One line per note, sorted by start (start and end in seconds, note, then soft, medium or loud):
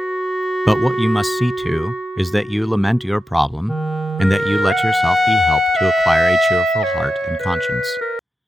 0.00 3.15 F#4 medium
3.68 4.21 D#3 medium
4.20 4.74 A#4 loud
4.72 5.78 F#5 loud
5.76 6.85 E5 loud
6.83 7.39 C#5 medium
7.40 8.00 B4 medium
8.01 8.19 A#4 loud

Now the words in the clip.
But what you must see to is that you lament your problem and that you let yourself be helped to acquire a cheerful heart and conscience.